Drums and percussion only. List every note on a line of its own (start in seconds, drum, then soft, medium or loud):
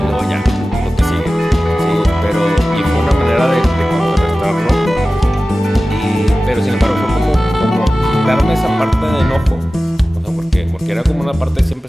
0.09 shaker medium
0.19 open hi-hat medium
0.19 shaker medium
0.36 shaker medium
0.46 kick loud
0.46 snare loud
0.46 closed hi-hat medium
0.46 muted conga soft
0.46 shaker medium
0.61 muted conga soft
0.61 high conga medium
0.61 shaker soft
0.73 open hi-hat medium
0.73 high conga medium
0.73 low conga medium
0.73 shaker soft
0.89 shaker medium
0.99 kick loud
0.99 closed hi-hat medium
0.99 muted conga soft
0.99 low conga medium
0.99 shaker medium
1.16 shaker medium
1.26 open hi-hat medium
1.26 high conga medium
1.42 shaker medium
1.52 kick loud
1.52 snare loud
1.52 closed hi-hat medium
1.52 shaker medium
1.69 shaker medium
1.79 open hi-hat medium
1.79 shaker medium
1.93 low conga medium
1.93 shaker medium
2.05 kick loud
2.05 closed hi-hat medium
2.05 muted conga soft
2.05 high conga medium
2.05 shaker medium
2.20 muted conga soft
2.20 shaker soft
2.31 open hi-hat medium
2.31 shaker medium
2.48 shaker medium
2.58 kick loud
2.58 snare loud
2.58 closed hi-hat medium
2.58 shaker medium
2.73 high conga medium
2.73 shaker soft
2.85 open hi-hat medium
2.85 high conga medium
2.85 low conga medium
3.00 shaker medium
3.11 kick loud
3.11 closed hi-hat medium
3.11 low conga medium
3.11 shaker medium
3.27 muted conga soft
3.27 shaker medium
3.38 open hi-hat medium
3.38 high conga medium
3.53 shaker medium
3.64 kick loud
3.64 snare loud
3.64 closed hi-hat medium
3.64 shaker medium
3.80 shaker medium
3.90 open hi-hat medium
3.90 shaker medium
4.05 low conga medium
4.05 shaker medium
4.17 kick loud
4.17 closed hi-hat medium
4.17 high conga medium
4.17 shaker medium
4.32 muted conga soft
4.32 shaker soft
4.43 open hi-hat medium
4.43 shaker medium
4.58 shaker medium
4.69 kick loud
4.69 snare loud
4.69 closed hi-hat medium
4.69 shaker medium
4.85 muted conga soft
4.85 high conga medium
4.85 shaker medium
4.97 open hi-hat medium
4.97 high conga medium
4.97 low conga medium
5.11 shaker medium
5.22 kick loud
5.22 closed hi-hat medium
5.22 muted conga soft
5.22 low conga medium
5.22 shaker medium
5.37 shaker medium
5.49 open hi-hat medium
5.49 high conga medium
5.63 shaker medium
5.75 kick loud
5.75 snare loud
5.75 closed hi-hat medium
5.75 muted conga soft
5.75 shaker medium
5.90 shaker medium
6.01 open hi-hat medium
6.01 shaker medium
6.16 low conga medium
6.16 shaker medium
6.28 kick loud
6.28 closed hi-hat medium
6.28 muted conga soft
6.28 high conga medium
6.28 shaker medium
6.43 shaker soft
6.54 open hi-hat medium
6.54 shaker medium
6.69 shaker medium
6.81 kick loud
6.81 snare loud
6.81 closed hi-hat medium
6.81 muted conga soft
6.81 shaker medium
6.96 muted conga soft
6.96 high conga medium
6.96 shaker medium
7.09 open hi-hat medium
7.09 high conga medium
7.09 low conga medium
7.22 shaker medium
7.34 kick loud
7.34 high tom medium
7.34 low conga medium
7.34 shaker medium
7.49 shaker medium
7.60 high tom medium
7.60 high conga medium
7.75 high tom medium
7.75 shaker medium
7.86 kick loud
7.86 mid tom medium
7.86 shaker medium
8.02 mid tom medium
8.02 muted conga soft
8.02 shaker medium
8.13 mid tom medium
8.13 shaker medium
8.28 low conga medium
8.28 shaker medium
8.40 kick loud
8.40 high conga medium
8.40 shaker medium
8.55 muted conga soft
8.55 shaker soft
8.66 shaker medium
8.81 shaker medium
8.93 kick loud
8.93 floor tom loud
8.93 muted conga soft
8.93 shaker medium
9.08 floor tom medium
9.08 muted conga soft
9.08 high conga medium
9.08 shaker medium
9.20 floor tom loud
9.20 high conga medium
9.20 low conga medium
9.33 floor tom medium
9.33 shaker medium
9.46 kick medium
9.46 closed hi-hat medium
9.46 muted conga soft
9.46 low conga medium
9.46 shaker medium
9.61 muted conga soft
9.61 shaker medium
9.73 open hi-hat medium
9.73 high conga medium
9.87 shaker soft
9.98 kick loud
9.98 closed hi-hat medium
9.98 muted conga soft
9.98 shaker medium
10.14 shaker medium
10.25 open hi-hat medium
10.25 shaker medium
10.41 low conga medium
10.41 shaker medium
10.53 kick loud
10.53 closed hi-hat medium
10.53 muted conga soft
10.53 high conga medium
10.53 shaker medium
10.68 shaker soft
10.79 open hi-hat medium
10.79 shaker medium
10.95 shaker medium
11.06 kick loud
11.06 closed hi-hat medium
11.06 muted conga soft
11.06 shaker medium
11.21 muted conga soft
11.21 high conga medium
11.21 shaker soft
11.33 open hi-hat soft
11.33 high conga medium
11.33 low conga medium
11.47 shaker medium
11.59 kick medium
11.59 closed hi-hat medium
11.59 low conga medium
11.59 shaker medium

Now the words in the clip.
luego ya, lo que sigue. Sí, pero y fue una manera de, de contrarrestarlo y, pero sin embargo fue como, como quitarme esa parte de enojo, o sea, porque, porque era como una parte de siempre